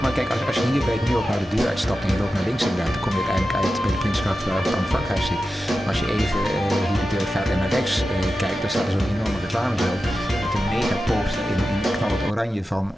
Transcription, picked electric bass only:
X:1
M:4/4
L:1/8
Q:1/4=117
K:Gm
V:1 name="Picked electric bass" clef=bass
G,,, G,,, G,,, F,,, G,,, G,,,2 B,,, | G,,, D,, z B,,,2 C,, G,,, ^C,, | G,,, G,,, G,,, F,,, G,,, G,,,2 B,,, | G,,, D,, z B,,,2 C,, G,,, ^C,, |
G,,, G,,, G,,, F,,, G,,, G,,,2 B,,, | G,,, D,, z B,,,2 C,, G,,, ^C,, |]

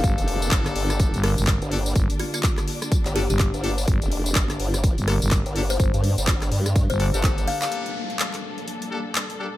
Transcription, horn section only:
X:1
M:4/4
L:1/16
Q:"Swing 16ths" 1/4=125
K:Gm
V:1 name="Horn section"
[B,DGA]8- [B,DGA]2 [B,DGA] z3 [B,DGA] z | z8 z2 [B,DGA] z3 [B,DGA] z | z8 z2 [B,DGA] z3 [B,DGA] z | z8 z2 [B,DGA] [B,DGA]4 [B,DGA]- |
[B,DGA]2 z8 [B,DGA] z3 [B,DGA] z |]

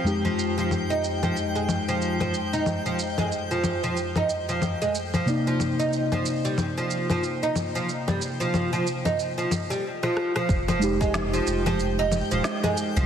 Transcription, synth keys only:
X:1
M:4/4
L:1/8
Q:"Swing 16ths" 1/4=92
K:Fdor
V:1 name="Synth keys"
[F,,A,EG]8- | [F,,A,EG]8 | [C,B,Ed]8- | [C,B,Ed]6 z2 |
z [A,EG]6- [A,EG] |]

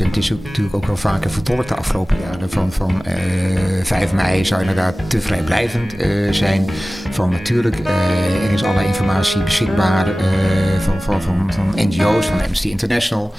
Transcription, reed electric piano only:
X:1
M:4/4
L:1/8
Q:"Swing 16ths" 1/4=115
K:G#m
V:1 name="Reed electric piano"
[E,B,CDG]8 | [=G,B,CE=A]4- [G,B,CEA] [G,B,CEA]3 | [G,B,DFA]8 | [G,^B,DFA]6- [G,B,DFA] [G,B,DFA] |
[E,G,B,CD]3 z2 [E,G,B,CE]2 z | [E,=G,=A,B,C]3 z2 [E,G,A,B,C]2 z |]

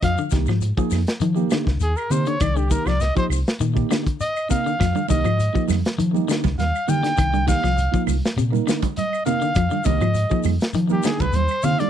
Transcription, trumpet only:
X:1
M:4/4
L:1/16
Q:1/4=101
K:Fdor
V:1 name="Trumpet"
f2 z8 z2 A B c _d | d G B d e c z6 e2 f2- | f2 e4 z6 f2 g2- | g2 f4 z6 e2 f2- |
f2 e4 z3 G A =B c2 f d |]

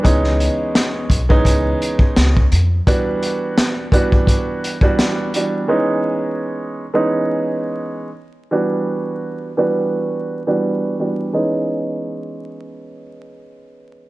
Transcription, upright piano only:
X:1
M:4/4
L:1/16
Q:"Swing 16ths" 1/4=85
K:C#m
V:1 name="Upright piano"
[E,G,B,CD]6 z [E,G,B,CD]6 z3 | [E,=G,B,=DF]6 [E,G,B,DF]4- [E,G,B,DF] [E,G,B,DF]3 [E,G,B,DF]2 | [E,G,B,CD]6 z [E,G,B,CD]6 z3 | [E,=G,B,=DF]6 [E,G,B,DF]4- [E,G,B,DF] [E,G,B,DF]3 [E,G,B,DF]2 |
[E,G,B,CD]16 |]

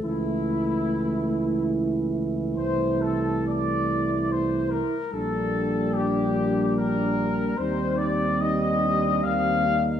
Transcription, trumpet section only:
X:1
M:3/4
L:1/8
Q:1/4=72
K:Aphr
V:1 name="Trumpet section"
E4 z2 | c A d2 c B | A2 G2 B2 | [K:Cdor] c d e2 f2 |]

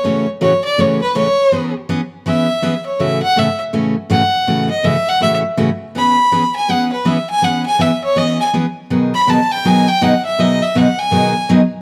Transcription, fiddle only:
X:1
M:4/4
L:1/8
Q:"Swing" 1/4=162
K:E
V:1 name="Fiddle"
c z c =d c B c2- | c z3 e3 c | e f e z3 f2- | f d e f e z3 |
b3 g f B e g | f g e c d g z2 | z b a =g ^g =g f e | d e f g3 z2 |]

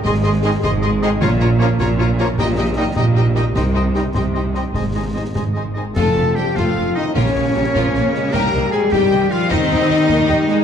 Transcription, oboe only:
X:1
M:6/8
L:1/8
Q:3/8=102
K:Bbdor
V:1 name="Oboe"
e e e e e e | d d d d d d | e e e e e e | e e e e e e |
e e e e e e | =A2 G F2 E | D6 | B2 A G2 F |
E6 |]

